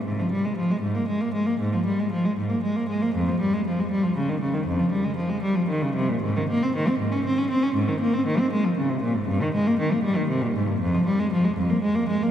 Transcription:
\new Staff \with { instrumentName = "Cello" } { \clef bass \time 12/8 \key f \minor \tempo 4. = 78 aes,16 f16 g16 aes16 f16 aes16 aes,16 bes16 aes16 bes16 aes16 bes16 aes,16 f16 g16 aes16 f16 aes16 aes,16 bes16 aes16 bes16 aes16 bes16 | f,16 f16 g16 aes16 f16 aes16 g16 f16 des16 ees16 des16 ees16 f,16 f16 g16 aes16 f16 aes16 g16 f16 ees16 des16 c16 bes,16 | \key aes \major aes,16 ees16 bes16 c'16 ees16 c'16 aes,16 des'16 c'16 des'16 c'16 des'16 aes,16 ees16 bes16 c'16 ees16 c'16 aes16 f16 des16 c16 bes,16 aes,16 | g,16 ees16 aes16 bes16 ees16 bes16 g16 ees16 c16 bes,16 aes,16 g,16 f,16 f16 g16 aes16 f16 aes16 f,16 bes16 aes16 bes16 aes16 bes16 | }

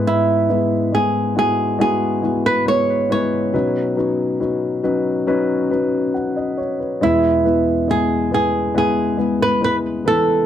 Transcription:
<<
  \new Staff \with { instrumentName = "Nylon-string guitar" } { \time 4/4 \key e \major \tempo 4 = 69 e'4 gis'8 gis'8 gis'8. b'16 cis''8 cis''8~ | cis''8 r2. r8 | e'4 gis'8 gis'8 gis'8. b'16 b'8 a'8 | }
  \new Staff \with { instrumentName = "Grand piano" } { \time 4/4 \key e \major << { r1 | r2. fis''16 dis''16 cis''16 b'16~ | b'16 r2. r8. | } \\ { <gis b e' b'>8 <gis b e' b'>8 <gis b e' gis'>8 <gis b e' fis'>8 <gis b e' fis'>8 <gis b e' fis'>8 <gis b e' b'>8 <gis b e' b'>8 | <fis cis' dis' b'>8 <fis cis' dis' b'>8 <fis cis' dis' b'>8 <fis cis' dis' b'>8 <fis cis' dis' b'>8 <fis cis' dis' b'>8 r4 | <gis b e' b'>8 <gis b e' b'>8 <gis b e' b'>8 <gis b e' b'>8 <gis b e' b'>8 <gis b e' b'>8 <gis b e' b'>8 <e b e' b'>8 | } >> }
  \new Staff \with { instrumentName = "Grand piano" } { \clef bass \time 4/4 \key e \major gis,2.~ gis,8 r8 | b,1 | <e, b,>1 | }
>>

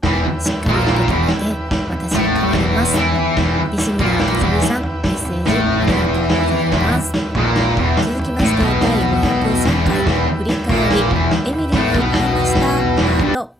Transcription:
<<
  \new Staff \with { instrumentName = "Transistor combo organ" } { \time 4/4 \key e \minor \tempo 4 = 144 <g' b' e''>8 <g' b' e''>8 <g' b' e''>8 <g' b' e''>8 <g' b' e''>8 <g' b' e''>8 <g' b' e''>8 <g' b' e''>8 | <g' b' e''>8 <g' b' e''>8 <g' b' e''>8 <g' b' e''>8 <g' b' e''>8 <g' b' e''>8 <g' b' e''>8 <g' b' e''>8 | <g' b' e''>8 <g' b' e''>8 <g' b' e''>8 <g' b' e''>8 <g' b' e''>8 <g' b' e''>8 <g' b' e''>8 <g' b' e''>8 | <g' b' e''>8 <g' b' e''>8 <g' b' e''>8 <g' b' e''>8 <g' b' e''>8 <g' b' e''>8 <g' b' e''>8 <g' b' d''>8 |
<g' b' fis''>8 <g' b' e''>8 <g' b' e''>8 <g' b' e''>8 <g' b' e''>8 <g' b' e''>8 <g' b' e''>8 <g' b' e''>8 | <g' b' e''>8 <g' b' e''>8 <g' b' d''>8 <g' b' e''>8 <g' b' e''>8 <g' b' e''>8 <g' b' fis''>8 <g' b' e''>8 | <g' b' e''>8 <g' b' e''>8 <g' b' e''>8 <g' b' e''>8 <g' b' e''>8 <g' b' e''>8 <g' b' e''>8 <g' b' e''>8 | <g' b' fis''>8 <g' b' fis''>8 <g' b' e''>8 <g' b' e''>8 <g' b' e''>8 <g' b' e''>8 <g' b' e''>8 <g' b' e''>8 | }
  \new Staff \with { instrumentName = "Distorted electric guitar" } { \clef bass \time 4/4 \key e \minor <e, e>8 r4 <ais, ais>4 <e, e>8 r4 | r4 <a, a>4 <e, e>4 <e e'>4 | <e, e>8 r4 <ais, ais>4 <e, e>8 r4 | r4 <a, a>4 <e, e>4 <e e'>4 |
<e, e>8 r4 <ais, ais>4 <e, e>8 r4 | <a, a>8 <b, b>2~ <b, b>8 <e, e>8 <g, g>8 | <e, e>8 r4 <ais, ais>4 <e, e>8 r4 | <a, a>8 <b, b>2~ <b, b>8 <e, e>8 <g, g>8 | }
  \new Staff \with { instrumentName = "Picked electric bass" } { \clef bass \time 4/4 \key e \minor e,,8 r4 ais,,4 e,,8 r4 | r4 a,,4 e,,4 e,4 | e,,8 r4 ais,,4 e,,8 r4 | r4 a,,4 e,,4 e,4 |
e,,8 r4 ais,,4 e,,8 r4 | a,,8 b,,2~ b,,8 e,,8 g,,8 | e,,8 r4 ais,,4 e,,8 r4 | a,,8 b,,2~ b,,8 e,,8 g,,8 | }
  \new DrumStaff \with { instrumentName = "Drums" } \drummode { \time 4/4 <bd sn tomfh>8 tomfh8 <sn tomfh>8 <bd tomfh>8 <sn tomfh>8 <bd tomfh>8 <sn tomfh>8 tomfh8 | <bd sn tomfh>8 tomfh8 <sn tomfh>8 tomfh8 <bd sn tomfh>8 tomfh8 <sn tomfh>8 tomfh8 | <bd sn tomfh>8 tomfh8 <sn tomfh>8 <bd tomfh>8 <sn tomfh>8 <bd tomfh>8 <sn tomfh>8 tomfh8 | <bd sn tomfh>8 tomfh8 <sn tomfh>8 tomfh8 <bd sn tomfh>8 tomfh8 <sn tomfh>8 tomfh8 |
<bd sn tomfh>8 tomfh8 <sn tomfh>8 <bd tomfh>8 <sn tomfh>8 <bd tomfh>8 <sn tomfh>8 tomfh8 | <bd sn tomfh>8 <bd tomfh>8 <sn tomfh>8 tomfh8 <bd sn tomfh>8 tomfh8 <sn tomfh>8 <bd tomfh>8 | <bd sn tomfh>8 tomfh8 <sn tomfh>8 <bd tomfh>8 <sn tomfh>8 <bd tomfh>8 <sn tomfh>8 tomfh8 | <bd sn tomfh>8 <bd tomfh>8 <sn tomfh>8 tomfh8 <bd sn tomfh>8 tomfh8 <sn tomfh>8 <bd tomfh>8 | }
>>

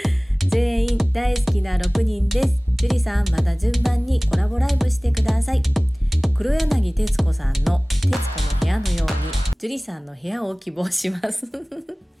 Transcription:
<<
  \new Staff \with { instrumentName = "Analog synth bass" } { \clef bass \time 4/4 \key des \mixolydian \tempo 4 = 126 r8 ges,,16 ges,16 r8 ges,,16 ges,,16 r8 ges,,16 ges,,16 r8 ges,,16 ges,,16 | r8 b,,16 fis,,16 r8 b,,16 b,,16 r8 b,,16 b,,16 r8 b,,16 b,,16 | r8 des,16 aes,,16 r8 des,16 des,16 r8 des,16 des,16 r8 des,16 des,16 | r8 ees,,16 ees,16 r8 ees,,16 ees,,16 r8 ees,,16 ees,,16 r8 ees,,16 ees,,16 |
r8 ges,,16 ges,16 r8 ges,,16 ges,,16 r8 ges,,16 ges,,16 r8 ges,,16 ges,,16 | }
  \new DrumStaff \with { instrumentName = "Drums" } \drummode { \time 4/4 <hh bd>8. hh16 <hh bd>8. hh16 <hh bd>8. hh16 <hh bd>8. hh16 | <hh bd>8. hh16 <hh bd>8. hh16 <hh bd>8. hh16 <hh bd>8. hh16 | <hh bd>8. hh16 <hh bd>8. hh16 <hh bd>8. hh16 <hh bd>8. hh16 | <hh bd>8. hh16 <hh bd>8. hh16 <hh bd>8. hh16 <hh bd>8. hh16 |
<hh bd>8 hho16 hh16 <hc hh bd>8 hho16 hh16 <hh bd>8 hho16 hh16 <hc hh bd>8 hho16 hh16 | }
>>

